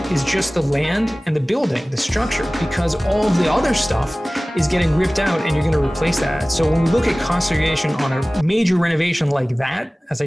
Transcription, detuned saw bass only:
0, 0, Header, 1, 2, 480
1, 0, Start_track
1, 0, Key_signature, -4, "minor"
1, 0, Tempo, 454545
1, 285, Time_signature, 4, 2, 24, 8
1, 8882, End_track
2, 0, Start_track
2, 0, Title_t, "Detuned saw bass"
2, 0, Program_c, 0, 39
2, 0, Note_on_c, 0, 34, 84
2, 1244, Note_off_c, 0, 34, 0
2, 2206, Note_on_c, 0, 29, 97
2, 2872, Note_off_c, 0, 29, 0
2, 3049, Note_on_c, 0, 29, 86
2, 3351, Note_off_c, 0, 29, 0
2, 3407, Note_on_c, 0, 27, 98
2, 3494, Note_off_c, 0, 27, 0
2, 3531, Note_on_c, 0, 29, 44
2, 3623, Note_off_c, 0, 29, 0
2, 3645, Note_on_c, 0, 29, 101
2, 4311, Note_off_c, 0, 29, 0
2, 4971, Note_on_c, 0, 29, 87
2, 5272, Note_off_c, 0, 29, 0
2, 5326, Note_on_c, 0, 36, 93
2, 5414, Note_off_c, 0, 36, 0
2, 5448, Note_on_c, 0, 29, 100
2, 5531, Note_off_c, 0, 29, 0
2, 5807, Note_on_c, 0, 36, 80
2, 5894, Note_off_c, 0, 36, 0
2, 6046, Note_on_c, 0, 29, 98
2, 6711, Note_off_c, 0, 29, 0
2, 6890, Note_on_c, 0, 29, 85
2, 7191, Note_off_c, 0, 29, 0
2, 7246, Note_on_c, 0, 27, 99
2, 7334, Note_off_c, 0, 27, 0
2, 7370, Note_on_c, 0, 29, 44
2, 7462, Note_off_c, 0, 29, 0
2, 7486, Note_on_c, 0, 29, 103
2, 8152, Note_off_c, 0, 29, 0
2, 8809, Note_on_c, 0, 29, 84
2, 8882, Note_off_c, 0, 29, 0
2, 8882, End_track
0, 0, End_of_file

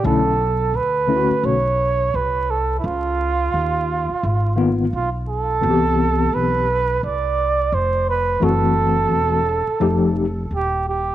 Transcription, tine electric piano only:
0, 0, Header, 1, 2, 480
1, 0, Start_track
1, 0, Tempo, 697674
1, 27, Time_signature, 4, 2, 24, 8
1, 7666, End_track
2, 0, Start_track
2, 0, Title_t, "Tine electric piano"
2, 0, Program_c, 0, 4
2, 19, Note_on_c, 0, 50, 71
2, 25, Note_on_c, 0, 57, 62
2, 30, Note_on_c, 0, 61, 66
2, 39, Note_on_c, 0, 64, 76
2, 206, Note_off_c, 0, 50, 0
2, 209, Note_off_c, 0, 57, 0
2, 212, Note_off_c, 0, 61, 0
2, 216, Note_off_c, 0, 64, 0
2, 740, Note_on_c, 0, 50, 62
2, 747, Note_on_c, 0, 57, 56
2, 749, Note_on_c, 0, 61, 56
2, 755, Note_on_c, 0, 64, 56
2, 803, Note_on_c, 0, 66, 68
2, 805, Note_off_c, 0, 64, 0
2, 1100, Note_off_c, 0, 50, 0
2, 1103, Note_off_c, 0, 57, 0
2, 1104, Note_off_c, 0, 61, 0
2, 1131, Note_off_c, 0, 66, 0
2, 3136, Note_on_c, 0, 51, 72
2, 3139, Note_on_c, 0, 58, 62
2, 3146, Note_on_c, 0, 59, 69
2, 3152, Note_on_c, 0, 65, 80
2, 3324, Note_off_c, 0, 51, 0
2, 3326, Note_off_c, 0, 58, 0
2, 3330, Note_off_c, 0, 59, 0
2, 3333, Note_off_c, 0, 65, 0
2, 3860, Note_on_c, 0, 52, 64
2, 3867, Note_on_c, 0, 59, 57
2, 3869, Note_on_c, 0, 60, 56
2, 3878, Note_on_c, 0, 66, 55
2, 3921, Note_on_c, 0, 67, 70
2, 3926, Note_off_c, 0, 66, 0
2, 4546, Note_off_c, 0, 52, 0
2, 4549, Note_off_c, 0, 59, 0
2, 4550, Note_off_c, 0, 60, 0
2, 4576, Note_off_c, 0, 67, 0
2, 5779, Note_on_c, 0, 52, 73
2, 5786, Note_on_c, 0, 57, 63
2, 5790, Note_on_c, 0, 60, 60
2, 5798, Note_on_c, 0, 66, 74
2, 6465, Note_off_c, 0, 52, 0
2, 6469, Note_off_c, 0, 57, 0
2, 6471, Note_off_c, 0, 60, 0
2, 6474, Note_off_c, 0, 66, 0
2, 6743, Note_on_c, 0, 53, 68
2, 6750, Note_on_c, 0, 57, 63
2, 6754, Note_on_c, 0, 63, 71
2, 6759, Note_on_c, 0, 67, 74
2, 7043, Note_off_c, 0, 53, 0
2, 7047, Note_off_c, 0, 57, 0
2, 7048, Note_off_c, 0, 63, 0
2, 7051, Note_off_c, 0, 67, 0
2, 7666, End_track
0, 0, End_of_file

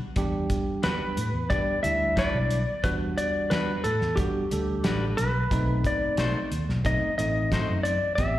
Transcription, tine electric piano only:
0, 0, Header, 1, 2, 480
1, 0, Start_track
1, 0, Tempo, 668151
1, 116, Time_signature, 4, 2, 24, 8
1, 6023, End_track
2, 0, Start_track
2, 0, Title_t, "Tine electric piano"
2, 0, Program_c, 0, 4
2, 118, Note_on_c, 0, 55, 81
2, 123, Note_on_c, 0, 62, 77
2, 127, Note_on_c, 0, 67, 95
2, 836, Note_off_c, 0, 55, 0
2, 838, Note_off_c, 0, 62, 0
2, 840, Note_off_c, 0, 67, 0
2, 1075, Note_on_c, 0, 55, 72
2, 1081, Note_on_c, 0, 62, 67
2, 1083, Note_on_c, 0, 67, 82
2, 1257, Note_off_c, 0, 55, 0
2, 1260, Note_off_c, 0, 62, 0
2, 1261, Note_off_c, 0, 67, 0
2, 1311, Note_on_c, 0, 55, 63
2, 1315, Note_on_c, 0, 62, 62
2, 1322, Note_on_c, 0, 64, 72
2, 1854, Note_off_c, 0, 55, 0
2, 1856, Note_off_c, 0, 62, 0
2, 1859, Note_off_c, 0, 64, 0
2, 2035, Note_on_c, 0, 55, 70
2, 2038, Note_on_c, 0, 62, 65
2, 2046, Note_on_c, 0, 66, 83
2, 2755, Note_off_c, 0, 55, 0
2, 2756, Note_off_c, 0, 62, 0
2, 2760, Note_off_c, 0, 66, 0
2, 3000, Note_on_c, 0, 55, 72
2, 3006, Note_on_c, 0, 62, 65
2, 3013, Note_on_c, 0, 66, 80
2, 3180, Note_off_c, 0, 55, 0
2, 3183, Note_off_c, 0, 62, 0
2, 3186, Note_off_c, 0, 66, 0
2, 3238, Note_on_c, 0, 55, 60
2, 3244, Note_on_c, 0, 62, 56
2, 3252, Note_on_c, 0, 69, 72
2, 3778, Note_off_c, 0, 55, 0
2, 3781, Note_off_c, 0, 62, 0
2, 3784, Note_off_c, 0, 69, 0
2, 3959, Note_on_c, 0, 57, 74
2, 3964, Note_on_c, 0, 60, 66
2, 3970, Note_on_c, 0, 63, 80
2, 4676, Note_off_c, 0, 57, 0
2, 4679, Note_off_c, 0, 60, 0
2, 4682, Note_off_c, 0, 63, 0
2, 4916, Note_on_c, 0, 57, 73
2, 4920, Note_on_c, 0, 60, 64
2, 4925, Note_on_c, 0, 63, 77
2, 5098, Note_off_c, 0, 57, 0
2, 5100, Note_off_c, 0, 60, 0
2, 5102, Note_off_c, 0, 63, 0
2, 5156, Note_on_c, 0, 57, 64
2, 5162, Note_on_c, 0, 60, 60
2, 5168, Note_on_c, 0, 63, 71
2, 5697, Note_off_c, 0, 57, 0
2, 5699, Note_off_c, 0, 60, 0
2, 5702, Note_off_c, 0, 63, 0
2, 5880, Note_on_c, 0, 59, 70
2, 5885, Note_on_c, 0, 60, 66
2, 5891, Note_on_c, 0, 67, 81
2, 6023, Note_off_c, 0, 59, 0
2, 6023, Note_off_c, 0, 60, 0
2, 6023, Note_off_c, 0, 67, 0
2, 6023, End_track
0, 0, End_of_file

